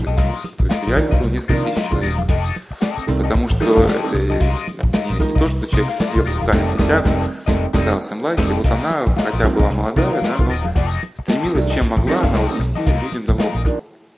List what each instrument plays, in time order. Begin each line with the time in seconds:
0.07 fingered electric bass B1, upright piano A3 C4, clean electric guitar G4 A4 D#5
0.17 fingered electric bass C2, clean electric guitar F4 A#4 D#5, kick, closed hi-hat, tambourine
0.44 closed hi-hat, tambourine, muted conga
0.59 fingered electric bass A#1, muted clean electric guitar stroke, kick
0.69 upright piano A#3 D4, clean electric guitar F4 A#4 D#5, snare, closed hi-hat, tambourine, high conga
0.87 fingered electric bass A#1, upright piano A#3 D4
0.96 upright piano D#3 F3 A#3 D4, muted clean electric guitar stroke, kick, closed hi-hat, tambourine, muted conga
1.11 fingered electric bass C2, clean electric guitar F4 A#4 D#5, kick, closed hi-hat, low conga
1.22 fingered electric bass C2, upright piano A#3 D4, muted clean electric guitar stroke, closed hi-hat, tambourine
1.38 muted clean electric guitar stroke
1.48 fingered electric bass C3, upright piano D#3 F3 A#3 D4, clean electric guitar F4 A#4 D#5, kick, open hi-hat, tambourine, muted conga, low conga
1.65 clean electric guitar F4 A#4 F5, snare
1.75 clean electric guitar F4 A#4 D#5, snare, closed hi-hat, tambourine, high conga
1.91 fingered electric bass C2, upright piano D#3 F3 A#3 D4, muted clean electric guitar stroke, kick
2.02 fingered electric bass D#1, clean electric guitar F4 A#4 D#5, closed hi-hat, tambourine
2.18 fingered electric bass E1, upright piano A#3 D4, muted clean electric guitar stroke, closed hi-hat, high conga
2.29 fingered electric bass F1, clean electric guitar G4 A4 D#5, kick, closed hi-hat
2.55 closed hi-hat, tambourine, muted conga
2.71 muted fingered electric bass stroke, muted clean electric guitar stroke
2.81 upright piano A3 C4, clean electric guitar G4 A4 D#5, snare, closed hi-hat, tambourine, high conga
2.97 upright piano A3 C4, muted fingered electric bass stroke
3.07 fingered electric bass C2, upright piano D#3 G3 A3 C4, muted clean electric guitar stroke, closed hi-hat, tambourine, low conga
3.24 clean electric guitar G4 A4 D#5
3.34 upright piano A3 D4, muted clean electric guitar stroke, muted fingered electric bass stroke, kick, closed hi-hat, tambourine
3.50 fingered electric bass A1, muted clean electric guitar stroke, kick
3.60 upright piano D#3 G3 A3 D4, clean electric guitar G4 A4 D#5, open hi-hat, tambourine, muted conga
3.76 fingered electric bass G1, clean electric guitar G4 A4 F5, kick, snare
3.87 clean electric guitar G4 A4 D#5, snare, closed hi-hat, tambourine, high conga
4.03 upright piano D#3 G3 A3 C4
4.14 fingered electric bass C2, muted clean electric guitar stroke, closed hi-hat, tambourine
4.29 upright piano A3 C4, clean electric guitar G4 A4 D#5, high conga
4.40 fingered electric bass C2, clean electric guitar F4 A#4 D#5, kick, closed hi-hat
4.67 closed hi-hat, tambourine, muted conga
4.83 fingered electric bass A#1, muted clean electric guitar stroke, kick
4.93 upright piano A#3 D4, clean electric guitar F4 A#4 D#5, snare, closed hi-hat, tambourine, high conga
5.09 fingered electric bass A#1, upright piano A#3 C4
5.20 upright piano D#3 F3 A#3 D#4, muted clean electric guitar stroke, kick, closed hi-hat, tambourine
5.35 fingered electric bass C2, clean electric guitar F4 A#4 D#5, kick, low conga
5.46 fingered electric bass C2, upright piano A#3 F4, muted clean electric guitar stroke, closed hi-hat, tambourine
5.62 muted clean electric guitar stroke
5.72 fingered electric bass C3, clean electric guitar F4 A#4 D#5, kick, open hi-hat, tambourine, muted conga, low conga
5.88 clean electric guitar F4 A#4 F5, snare
5.99 clean electric guitar F4 A#4 D#5, snare, closed hi-hat, tambourine, high conga
6.15 fingered electric bass C2, upright piano D4 F4, muted clean electric guitar stroke, kick
6.26 fingered electric bass D#1, upright piano D#4 G4, clean electric guitar F4 A#4 D#5, closed hi-hat, tambourine
6.41 fingered electric bass E1, upright piano G4 A#4, muted clean electric guitar stroke, closed hi-hat, high conga
6.52 fingered electric bass F1, upright piano D#3 G3 A3 C4, clean electric guitar G4 A4 D#5, kick, snare, crash
6.78 fingered electric bass F1, upright piano D#3 G3 A3 C4, clean electric guitar G4 A4 D#5, kick, snare
7.04 fingered electric bass F1, upright piano D#3 G3 A3 C4, clean electric guitar G4 A4 D#5, kick, snare
7.46 fingered electric bass F1, upright piano D#3 G3 A3 C4, clean electric guitar G4 A4 D#5, kick, snare
7.73 fingered electric bass F1, upright piano D#3 G3 A3 C4, clean electric guitar G4 A4 D#5, kick, snare
8.37 fingered electric bass F1, upright piano D#3 G3 A3 C4, clean electric guitar G4 A4 D#5, kick, snare, crash
8.64 fingered electric bass C2, clean electric guitar F4 A#4 D#5, kick, closed hi-hat
8.91 closed hi-hat, muted conga
9.06 fingered electric bass A#1, muted clean electric guitar stroke, kick
9.17 upright piano A#3 D4, clean electric guitar F4 A#4 D#5, muted fingered electric bass stroke, snare, closed hi-hat, high conga
9.33 fingered electric bass A#1, upright piano A#3 F4
9.43 upright piano D#3 F3 A#3 C4, muted clean electric guitar stroke, kick, closed hi-hat, muted conga
9.59 fingered electric bass C2, clean electric guitar F4 A#4 D#5, kick, low conga
9.70 fingered electric bass C2, upright piano A#3 F4, muted clean electric guitar stroke, closed hi-hat
9.86 muted clean electric guitar stroke
9.96 fingered electric bass C3, upright piano D#3 F3 A#3 D#4, clean electric guitar F4 A#4 D#5, kick, open hi-hat, muted conga, low conga
10.13 clean electric guitar F4 A#4 F5, snare
10.22 clean electric guitar F4 A#4 D#5, snare, closed hi-hat, high conga
10.39 fingered electric bass C2, upright piano D#3 F3 A#3 F4, muted clean electric guitar stroke, kick
10.49 fingered electric bass D#1, clean electric guitar F4 A#4 D#5, closed hi-hat
10.65 fingered electric bass E1, upright piano A#3 D4, muted clean electric guitar stroke, closed hi-hat, high conga
10.75 fingered electric bass F1, clean electric guitar G4 A4 D#5, kick, closed hi-hat
11.02 closed hi-hat, muted conga
11.19 muted fingered electric bass stroke, muted clean electric guitar stroke
11.28 upright piano A3 C4, clean electric guitar G4 A4 D#5, snare, closed hi-hat, high conga
11.44 upright piano A3 C4, muted fingered electric bass stroke
11.55 fingered electric bass C2, upright piano D#3 G3 A3 D4, muted clean electric guitar stroke, closed hi-hat, muted conga, low conga
11.70 clean electric guitar G4 A4 D#5, closed hi-hat
11.81 upright piano A3 C4, muted clean electric guitar stroke, muted fingered electric bass stroke, kick, closed hi-hat
11.97 fingered electric bass A1, muted clean electric guitar stroke, kick
12.07 upright piano D#3 G3 A3 C4, clean electric guitar G4 A4 D#5, open hi-hat, muted conga
12.23 fingered electric bass G1, clean electric guitar G4 A4 F5, kick, snare
12.33 fingered electric bass C2, clean electric guitar G4 A4 D#5, snare, closed hi-hat, high conga
12.49 upright piano D#3 G3 A3 C4
12.59 fingered electric bass B1, muted clean electric guitar stroke, snare, closed hi-hat
12.75 upright piano A3 C4, clean electric guitar G4 A4 D#5, closed hi-hat, high conga
12.86 fingered electric bass C2, clean electric guitar F4 A#4 D#5, kick, closed hi-hat
13.12 closed hi-hat, muted conga
13.28 fingered electric bass A#1, muted clean electric guitar stroke, kick
13.38 upright piano A#3 D4, clean electric guitar F4 A#4 D#5, snare, closed hi-hat, high conga
13.55 fingered electric bass A#1, upright piano A#3 D4
13.65 upright piano D#3 F3 A#3 D4, muted clean electric guitar stroke, kick, closed hi-hat